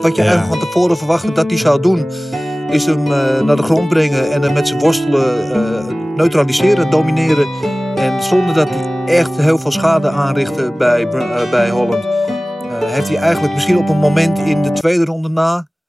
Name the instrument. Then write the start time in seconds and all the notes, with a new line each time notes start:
steel-string acoustic guitar
Already playing: A2 A3 E4 B4
0.17 A2 A4
0.53 B4
0.89 A4
1.23 A3
1.60 B2
1.97 C3
2.32 D3 F#4
2.69 D4
3.06 B4
3.40 A3
3.77 A4
4.12 F#4
4.47 D3 F#4
4.84 E4
5.20 F#4
5.54 A3
5.90 E3
6.24 D3
6.59 C3 G3 D#4 G4
6.94 D#4
7.29 B4
7.63 G3 A4
7.97 G4
8.31 F#4
8.67 C3 G4
9.74 G3
10.11 D3
10.49 D#3
10.85 E3 D5
11.20 F#4
11.38 G4
11.57 G3
11.92 D5
12.28 B3 B4
12.64 B3
12.81 A4
12.98 G2 G4
13.35 G4
13.70 G3
14.04 D4
14.38 D3 D4
14.74 B3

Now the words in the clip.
Wat je eigenlijk van tevoren verwachtte dat hij zou doen, is hem eh, naar de grond brengen en hem met zijn worstelen eh, neutraliseren, domineren. En zonder dat hij echt heel veel schade aanrichtte bij, eh, bij Holland, heeft hij eigenlijk misschien op een moment in de tweede ronde na,